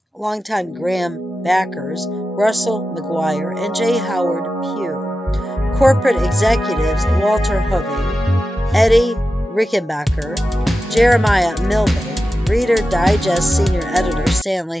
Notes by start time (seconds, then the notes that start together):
0.47 F#3 B3 G#4 D#5
2.87 C#4 A#4 D#5
5.27 G#1 B3 G#4 D#5
5.57 G#1
5.72 G#1
5.87 G#2
6.17 G#1
6.32 G#2
6.47 G#1
6.77 G#1
6.92 G#1
7.07 D#2
7.37 G#1
7.52 G#1
7.67 F#1 A#3 C#5
7.97 F#1
8.12 F#1
8.27 F#2
8.57 F#1
8.72 F#2
8.87 F#1
9.17 F#1
9.32 F#1
10.07 G#1 D#3 G#3 B3 F#4, kick, closed hi-hat
10.22 closed hi-hat
10.37 G#1, closed hi-hat
10.52 G#1, closed hi-hat
10.67 G#2, kick, snare, closed hi-hat
10.82 closed hi-hat
10.97 G#1, closed hi-hat
11.12 G#2, closed hi-hat
11.27 G#1, kick, closed hi-hat
11.42 closed hi-hat
11.57 G#1, closed hi-hat
11.72 G#1, closed hi-hat
11.87 D#2, kick, snare, closed hi-hat
12.02 closed hi-hat
12.17 G#1, closed hi-hat
12.32 G#1, closed hi-hat
12.47 D#1 A#3 C#4, kick, closed hi-hat
12.62 closed hi-hat
12.77 D#1, closed hi-hat
12.92 D#1, closed hi-hat
13.07 D#2, kick, snare, closed hi-hat
13.22 closed hi-hat
13.36 D#1, closed hi-hat
13.52 D#2, closed hi-hat
13.66 D#1, kick, closed hi-hat
13.82 closed hi-hat
13.96 D#1, closed hi-hat
14.12 D#1, closed hi-hat
14.26 A#1, kick, snare, closed hi-hat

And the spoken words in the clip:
longtime Graham backers Russell Maguire and J. Howard Pew, corporate executives Walter Hoving, Eddie Rickenbacker, Jeremiah Milbank, Reader Digest senior editor Stanley